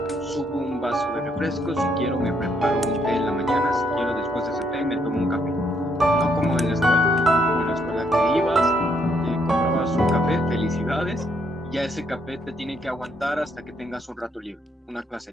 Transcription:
0.00 2.18 F#1 soft
0.00 1.36 F#2 soft
0.00 1.15 D3 soft
0.00 2.23 A#3 soft
0.00 0.09 D4 soft
0.00 0.71 F#4 soft
0.00 0.22 A#4 soft
0.00 0.91 E5 medium
0.00 0.91 A#5 medium
0.00 0.94 E6 medium
0.09 0.43 D4 soft
0.29 0.64 A#4 soft
0.51 0.85 D4 soft
0.71 1.06 F#4 soft
0.92 1.28 D4 soft
0.92 1.74 D5 medium
0.92 1.74 G#5 medium
0.92 1.78 D6 medium
1.15 1.50 D3 soft
1.36 1.70 F#2 soft
1.57 1.91 D3 soft
1.77 2.12 F#2 soft
1.77 2.58 C#5 medium
1.77 2.58 G#5 medium
1.77 2.62 C#6 medium
1.99 2.20 D3 soft
2.20 5.96 B1 soft
2.40 2.75 F#2 soft
2.61 2.98 D3 soft
2.61 3.03 G#4 medium
2.61 3.03 D5 medium
2.61 3.05 G#5 medium
2.83 3.19 A3 soft
3.04 3.40 C#4 soft
3.04 3.46 A4 medium
3.04 3.45 E5 soft
3.04 3.48 A5 medium
3.27 3.61 F#4 soft
3.48 3.82 D4 soft
3.48 5.96 B4 medium
3.48 5.96 F#5 medium
3.48 5.99 B5 medium
3.71 4.03 F#4 soft
3.91 4.24 D4 soft
3.91 5.96 D5 soft
3.91 5.98 A5 soft
3.97 5.99 C#6 soft
3.97 6.01 F#6 soft
4.11 4.44 F#4 soft
4.33 4.66 D4 soft
4.54 4.87 F#4 soft
4.75 5.08 C#4 soft
4.96 5.29 D3 soft
5.16 5.50 F#2 soft
5.37 5.71 D3 soft
5.58 5.92 F#2 soft
5.80 6.00 D3 soft
6.00 9.96 A1 medium
6.00 6.79 D5 medium
6.00 6.79 A5 medium
6.00 6.83 D6 loud
6.22 6.54 E2 soft
6.43 6.75 E3 soft
6.63 6.96 A3 soft
6.82 7.17 B3 medium
6.82 7.23 F#5 medium
6.82 7.23 C#6 medium
6.82 7.25 F#6 loud
7.05 7.39 G4 soft
7.26 7.61 E4 medium
7.26 8.10 E5 medium
7.26 8.10 B5 medium
7.26 8.14 E6 medium
7.48 7.83 A4 medium
7.69 8.04 E4 soft
7.91 8.27 A4 medium
8.12 8.49 E4 medium
8.12 8.55 D5 medium
8.12 8.55 A5 medium
8.12 8.57 D6 loud
8.35 8.71 G4 medium
8.56 8.94 B3 soft
8.56 9.47 E5 medium
8.56 9.46 B5 medium
8.56 9.50 E6 loud
8.80 9.17 E3 soft
9.04 9.41 E2 soft
9.27 9.65 E3 soft
9.49 9.89 E2 soft
9.49 9.96 C#5 medium
9.49 9.96 G5 medium
9.49 9.99 C#6 medium
9.75 9.94 E3 soft
9.94 14.01 E2 medium
9.94 14.01 E3 soft
9.94 14.01 G#3 soft
9.94 14.01 D4 soft
9.98 14.01 E1 soft
9.98 14.01 F#4 soft
9.98 13.89 B4 medium
9.98 13.89 F#5 medium
9.98 13.93 B5 medium

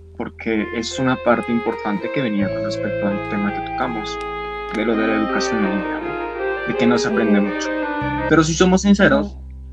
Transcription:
0.56 0.90 F4 medium
0.93 1.29 C5 medium
1.30 1.68 G#4 medium
1.66 2.01 A#4 medium
2.02 2.38 C5 medium
2.39 2.75 C#5 medium
2.75 3.12 C5 medium
3.11 3.49 G#4 medium
3.48 3.82 G4 medium
3.83 4.90 G#4 medium
4.92 5.31 C4 medium
4.92 5.48 D#5 medium
5.30 5.67 G4 medium
5.47 5.67 D5 medium
5.65 6.01 D#4 medium
5.65 5.83 C5 medium
5.84 5.91 A#4 medium
6.01 6.37 F4 medium
6.01 6.22 G#4 medium
6.20 6.40 A#4 medium
6.38 6.73 G4 medium
6.38 6.58 C5 medium
6.56 6.74 D5 medium
6.74 7.12 G#4 medium
6.74 6.92 C5 medium
6.92 6.99 A#4 medium
7.11 7.46 G4 medium
7.11 7.27 B4 medium
7.28 7.47 C5 medium
7.46 7.84 D#4 medium
7.46 7.66 D5 medium
7.65 7.84 C5 medium
7.83 8.20 D4 medium
7.83 8.01 B4 medium
8.01 8.08 D5 medium
8.18 8.30 D#4 medium
8.18 8.30 C5 medium

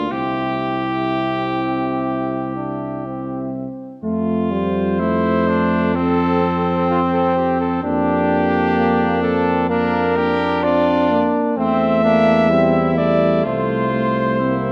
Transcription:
0.00 0.13 A#3 medium
0.00 0.13 F4 medium
0.11 3.66 C2 medium
0.11 0.99 C4 soft
0.11 3.50 E4 medium
0.11 3.54 G4 medium
0.11 3.66 E5 medium
1.09 2.52 C4 medium
2.56 3.07 D4 medium
3.06 4.03 C4 medium
4.03 7.80 F2 medium
4.03 4.53 A3 medium
4.03 5.01 F4 medium
4.52 5.01 G3 medium
4.52 5.91 C5 loud
5.00 5.97 A3 medium
5.00 5.49 E4 medium
5.48 5.97 D4 medium
5.95 7.80 C4 loud
5.95 6.43 C4 medium
5.95 7.84 C4 medium
5.95 6.88 A4 loud
6.43 7.81 C4 medium
6.90 7.01 F4 medium
7.13 7.36 A4 medium
7.36 7.60 G4 medium
7.60 7.83 A4 medium
7.83 11.26 F2 medium
7.83 9.66 A#3 medium
7.83 8.75 D4 medium
7.83 9.66 D4 medium
7.83 9.20 G4 loud
8.77 9.22 A#3 medium
9.23 9.71 C4 medium
9.23 9.69 A4 loud
9.70 10.17 A#3 medium
9.70 10.35 A#3 medium
9.70 10.18 D4 medium
9.70 10.65 A#4 loud
10.17 11.59 D4 loud
10.17 10.65 G4 medium
10.63 11.12 C4 medium
10.63 11.30 F4 medium
10.63 11.29 D5 loud
11.10 11.59 A#3 medium
11.57 13.47 E2 medium
11.57 12.52 A3 medium
11.57 12.04 C4 medium
11.57 12.01 C4 medium
11.57 12.93 E5 loud
12.04 12.49 A#3 medium
12.04 12.49 D4 medium
12.50 12.97 G3 medium
12.50 12.99 C4 medium
12.50 13.45 E4 medium
12.97 13.47 G3 medium
12.97 14.12 A3 medium
12.97 13.44 D5 loud
13.44 14.72 C2 medium
13.44 13.92 A3 medium
13.44 14.39 F4 medium
13.44 14.72 C5 loud
13.93 14.42 A3 medium
14.40 14.72 A#3 medium
14.40 14.72 C4 medium
14.40 14.72 E4 medium

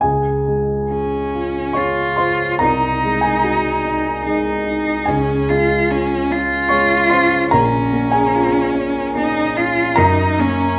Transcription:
0.01 2.56 C#2 soft
0.01 0.89 G#4 medium
0.01 1.74 G#5 medium
0.48 1.17 G#3 soft
0.91 1.78 C#4 medium
0.91 1.59 G#4 soft
1.34 2.01 F4 soft
1.73 2.61 F4 medium
1.73 2.43 G#4 soft
1.73 2.15 C#5 medium
1.73 2.17 C#6 medium
2.16 2.61 F4 soft
2.16 2.57 C5 soft
2.16 2.60 C6 medium
2.59 5.04 C2 soft
2.59 4.23 D#4 medium
2.59 3.19 A#4 medium
2.59 3.22 A#5 medium
3.04 3.69 G#3 soft
3.21 5.03 G#4 medium
3.21 5.04 G#5 medium
3.44 4.09 F#4 soft
3.85 4.50 D#4 soft
4.26 4.91 G#3 soft
4.26 5.11 D#4 medium
4.66 5.08 D#4 soft
5.06 7.48 C#2 soft
5.06 5.51 C#4 medium
5.06 6.67 G#4 medium
5.06 6.70 G#5 medium
5.49 6.14 G#3 soft
5.49 5.92 F4 medium
5.90 6.33 C#4 medium
5.90 6.55 F4 soft
6.30 6.95 C#4 soft
6.30 7.53 F4 medium
6.69 7.36 G#3 soft
6.69 7.08 C#5 medium
6.69 7.10 C#6 medium
7.10 7.52 C#4 soft
7.10 7.49 C5 medium
7.10 7.51 C6 medium
7.51 9.96 A#1 medium
7.51 9.14 C#4 medium
7.51 8.10 A#4 medium
7.51 8.13 A#5 medium
7.93 8.59 A#3 soft
8.12 9.94 G#4 medium
8.12 9.98 G#5 medium
8.34 9.00 F4 medium
8.75 9.41 C#4 soft
9.16 9.82 A#3 soft
9.16 9.58 D#4 medium
9.57 9.99 C#4 soft
9.57 10.00 F4 medium
9.96 10.78 F#2 medium
9.96 10.41 D#4 medium
9.96 10.78 A#4 medium
9.96 10.78 A#5 medium
10.39 10.78 A#3 soft
10.39 10.78 C#4 medium

